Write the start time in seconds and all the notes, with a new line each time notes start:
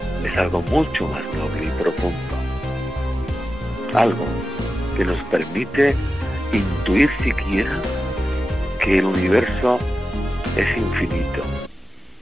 Already playing: G#3 F4 G#4 C5
0.02 F1, closed hi-hat
0.18 C4 F4 G#4, closed hi-hat
0.35 F1, closed hi-hat
0.51 closed hi-hat
0.67 C2 C4 E4 G4 C5 G5, kick, closed hi-hat
0.84 closed hi-hat
1.00 C2
1.16 C4 E4 G4, closed hi-hat
1.33 G1 A#4, closed hi-hat
1.50 closed hi-hat
1.65 C2 C4 E4 G4, closed hi-hat
1.81 closed hi-hat
1.98 C2 G#4, snare, closed hi-hat
2.14 C2, closed hi-hat
2.30 C2 C4 E4 G4, closed hi-hat
2.47 closed hi-hat
2.63 C2 C5, closed hi-hat
2.79 C4 E4 G4, closed hi-hat
2.95 C2, closed hi-hat
3.13 closed hi-hat
3.28 A#1 G#3 A#3 C#4 F4 G#4 A#4 C5, kick, closed hi-hat
3.44 closed hi-hat
3.61 A#1, closed hi-hat
3.77 A#3 C#4 G#4, closed hi-hat
3.93 A#2 A#4, closed hi-hat
4.10 closed hi-hat
4.26 A#1 A#3 C#4 G#4, closed hi-hat
4.43 G4, closed hi-hat
4.59 A#1 G#4, snare, closed hi-hat
4.74 A#1, closed hi-hat
4.91 A#1 A#3 C#4 G#4, closed hi-hat
5.07 closed hi-hat
5.40 snare
5.56 mid tom
5.74 mid tom
5.89 C2 G3 C4 D#4 A#4 D#5 G5 C6, kick, closed hi-hat, crash, sub drop
6.21 C2 C4 C5, closed hi-hat
6.37 C4 D#4 A#4, closed hi-hat
6.54 G1 G3 G4, snare, clap, closed hi-hat
6.87 C2 A#3 C4 D#4 F4 A#4, open hi-hat
7.03 closed hi-hat
7.19 C2 C4 G4, kick, closed hi-hat
7.36 C2
7.52 C2 A#3 C4 D#4 G4 A#4, closed hi-hat
7.69 closed hi-hat
7.84 C2 G3 C5, snare, clap, closed hi-hat
8.01 C4 D#4 A#4
8.17 C2 G4 A#4, open hi-hat
8.33 A#4, closed hi-hat
8.50 F1 D#4 F4 G#4 C5 F5, kick, closed hi-hat
8.82 F1 C5, closed hi-hat
8.99 D#4 F4 G#4, closed hi-hat
9.15 F2 C4, snare, clap, closed hi-hat
9.48 F1 G#3 D#4 F4 G#4, open hi-hat
9.63 closed hi-hat
9.80 F1 G#4, kick, closed hi-hat
9.97 F1
10.13 F1 G#3 D#4 F4 G#4, closed hi-hat
10.29 closed hi-hat
10.45 F1 C4 F4, snare, clap, closed hi-hat
10.62 D#4 F4 G#4
10.78 F1 F4, open hi-hat
10.95 closed hi-hat
11.10 C#2 F3 G#3 C#4 F4 C5, kick, closed hi-hat
11.43 C#2 C3 C#5, closed hi-hat
11.60 C#4 F4 C5, closed hi-hat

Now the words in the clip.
es algo mucho más noble y profundo. Algo que nos permite intuir siquiera que el universo es infinito,